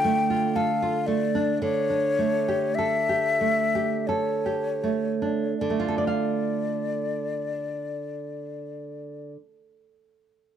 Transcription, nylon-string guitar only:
Already playing: D3 F4
0.05 A3
0.30 F4
0.56 A4
0.82 F4
1.08 A3
1.35 D4
1.62 D3
1.90 D4
2.19 A3
2.48 G4
2.78 A4
3.09 G4
3.41 A3
3.75 G4
4.09 A4
4.46 G4
4.84 A3
5.22 D4
5.61 D3
5.70 A3
5.80 F4
5.88 A4
5.98 D5
6.07 F5

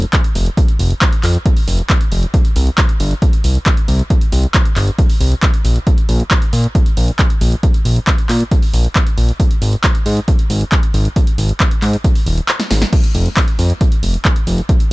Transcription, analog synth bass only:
0.35 F1
0.79 F1
1.24 F2
1.68 F1
2.12 F1
2.56 C2
3.00 G1
3.44 C2
3.88 C2
4.32 C2
4.76 G1
5.21 C2
5.65 A#1
6.09 A#1
6.53 A#2
6.97 A#1
7.41 A#1
7.85 A#1
8.29 A#2
8.73 A#1
9.18 A#1
9.62 G#1
10.06 G#2
10.50 G#1
10.94 G#1
11.38 G#1
11.82 G#2
12.26 D#1
12.71 G#1
13.15 F1
13.59 F2
14.03 F1
14.47 F1

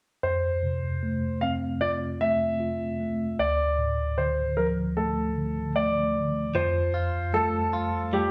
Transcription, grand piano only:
0.23 C5
1.41 F5
1.81 D5
2.21 E5
3.39 D5
4.18 C5
4.57 A#4
4.97 A4
5.76 D5
6.55 C5
7.34 A4
8.13 G4

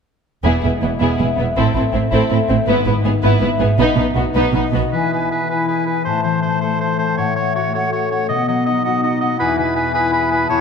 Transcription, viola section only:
0.44 B3
0.64 B3
0.83 B3
1.01 B3
1.21 B3
1.39 B3
1.57 C4
1.76 C4
1.94 C4
2.12 C4
2.30 C4
2.49 C4
2.68 B3
2.86 B3
3.05 B3
3.23 B3
3.40 B3
3.60 B3
3.78 B3
3.97 B3
4.16 B3
4.36 B3
4.55 B3
4.74 B3

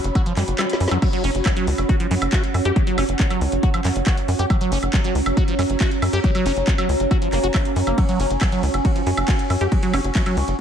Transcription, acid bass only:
0.15 F#4
0.26 F3
0.37 G3
0.59 G3
0.91 F#3
1.02 F#3
1.13 F#3
1.24 C#4
1.46 F#3
1.57 F#3
1.89 F#4
2.00 F3
2.11 F#3
2.33 F#4
2.65 G4
2.76 F#3
2.87 F#3
2.98 C#4
3.20 F#3
3.30 F#3
3.63 F#4
3.74 F3
3.85 F#3
4.07 F#4
4.39 G4
4.50 F#3
4.61 F#3
4.72 C#4
4.94 F#3
5.04 F#3
5.37 F#4
5.48 F3
5.59 F#3
5.81 F#4
6.13 G4
6.24 F#3
6.35 F#3
6.46 C#4
6.67 F#3
6.78 F#3
7.11 F#4
7.22 F3
7.33 A#3
7.44 F#4
7.54 F#3
7.87 A#3
7.98 F#3
8.09 F#3
8.20 C#4
8.41 F#3
8.52 F#3
8.85 F#4
8.96 F3
9.07 F#3
9.28 F#4
9.61 G4
9.72 F#3
9.83 F#3
9.94 C#4
10.15 F#3
10.26 F#3

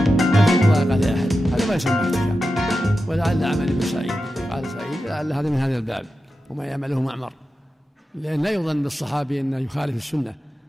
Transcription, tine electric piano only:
0.06 F#3 A#3 C4 D#4
0.46 F#3 A#3 C4 F4
0.74 F#3 A#3 C4 G#4
2.00 F#3 A#3 C4 F4
3.24 F#3 A#3 C4 F4
3.39 F#3 A#3 C4 F4
4.36 F#3 A#3 C4 F4
4.51 F#3 A#3 C4 G#4
4.92 F#3 A#3 C4 F#4
5.20 F#3 A#3 C4 F4
6.45 G#3 B3 C#4 E4

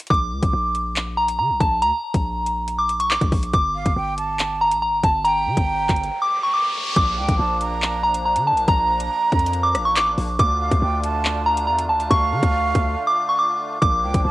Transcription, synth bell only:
0.10 D6
1.17 A#5
1.39 A#5
1.60 A5
1.82 A#5
2.79 D6
3.00 C#6
3.10 D6
3.54 D6
4.61 A#5
4.82 A#5
5.04 A5
5.24 A#5
6.22 D6
6.43 C#6
6.54 D6
6.97 D6
8.03 A#5
8.25 A#5
8.47 A5
8.68 A#5
9.63 D6
9.85 C#6
9.96 D6
10.40 D6
11.46 A#5
11.67 A#5
11.89 A5
12.11 C#6
13.07 D6
13.29 C#6
13.39 D6
13.82 D6

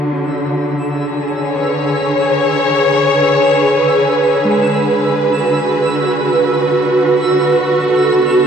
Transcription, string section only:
Already playing: D3 F#4
0.88 G#4
1.45 B4 C#5
5.28 F#4
7.86 A4
8.20 B3

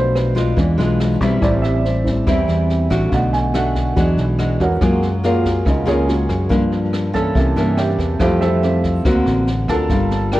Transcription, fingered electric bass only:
Already playing: B1
0.57 E2
0.78 B1
1.21 B1
1.42 A1
2.27 E2
2.48 E2
2.90 A1
3.12 B1
3.97 E2
4.17 B1
4.60 E2
4.81 F#2
5.66 C#2
5.87 C#2
6.29 F#2
6.50 G2
7.35 C2
7.56 G2
7.99 E2
8.20 F2
9.05 D2
9.26 A1
9.68 D2
9.90 G1

